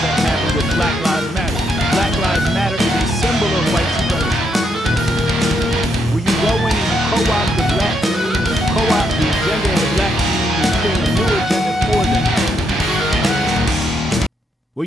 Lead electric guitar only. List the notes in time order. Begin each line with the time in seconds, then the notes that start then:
0.03 F5
0.14 F#5
0.24 E5
0.36 D#5
0.47 C5
0.58 C#5
0.69 B4
0.80 A#4
0.92 G#4
1.02 F#4
1.14 A#4
1.56 A#5
1.68 G#5
1.79 F5
1.91 F#5
2.02 D#5
2.13 C#5
2.24 E5
2.34 F#5
2.46 E5
2.57 D#5
2.67 C#5
2.79 D#5
2.89 F#5
3.00 A#5
3.11 G#5
3.22 F#5
3.33 E5
3.44 D#5
3.55 C#5
3.65 D#5
3.76 C#5
3.86 D#5
3.94 E5
4.02 D#5
4.09 C#5
4.17 A#4
4.23 F#4
4.30 D#4
4.41 E4
4.53 F#4
4.63 G#4
4.75 A4
4.85 B4
4.97 A#4
6.39 E5
6.49 G#5
6.59 A5
6.70 A#5
6.81 D#5
6.91 F#5
7.04 A#5
7.13 A#5
7.48 G#5
7.60 F#5
7.70 E5
7.80 D#5
7.91 C#5
8.03 D#5
8.14 B4
8.25 G#4
8.33 B4
8.46 A#4
8.51 D#5
8.61 F#5
8.68 A#5
8.78 G#5
8.89 F#5
8.99 E5
9.10 D#5
9.19 C#5
9.31 D#5
9.41 A#4
10.18 A#5
10.50 G#5
10.61 F#5
10.72 E5
10.81 D#5
10.92 C#5
11.02 D#5
11.15 F#4
11.27 A#4
11.37 F#5
12.89 F#4
13.00 A#4
13.12 D#5
13.21 F#5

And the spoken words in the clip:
that happen with Black Lives Matter. Black Lives Matter is a symbol of white supremacy where you go in and you co-opt the black community, co-opt the agenda of the black community and create a new agenda for them. Where